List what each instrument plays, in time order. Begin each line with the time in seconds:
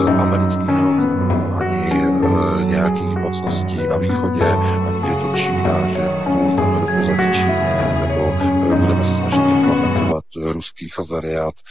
Already playing: glockenspiel E6
0.07 cello F#2, grand piano D#4, frame drum
0.68 cello D#3, grand piano C#4
0.98 grand piano B3
1.14 cello F#2
1.30 frame drum
1.61 cello F#3, grand piano F#4
1.91 grand piano C#4
2.07 cello F#3
2.22 cello F#2, grand piano A4, frame drum
2.53 cello F#3
2.85 grand piano G#4
2.99 cello F#2
3.16 grand piano F#4
3.46 cello F#2, frame drum
3.78 grand piano B4, frame drum
3.93 cello F#2
4.09 grand piano B3
4.40 cello F#2, string section F#3 A3 F#4, grand piano A4, glockenspiel C#6, frame drum
5.03 cello C#3, grand piano G#4
5.34 grand piano F#4
5.49 cello F#2
5.65 frame drum
5.95 cello D#3, grand piano C#5
6.26 grand piano C#4
6.42 cello F#3
6.57 cello F#2, string section C#3 G#4, grand piano G#4, frame drum
6.87 cello F#3, glockenspiel G#6
7.09 glockenspiel B6
7.19 grand piano F#4
7.33 cello F#2
7.49 grand piano E4
7.80 cello E2, frame drum
8.10 grand piano C#5
8.25 cello F#2
8.41 grand piano C#4
8.71 cello F#2, string section B2 G#3 F#4, grand piano D#4, frame drum
9.32 cello D#3, grand piano C#4
9.63 grand piano B3
9.79 cello F#2
9.95 frame drum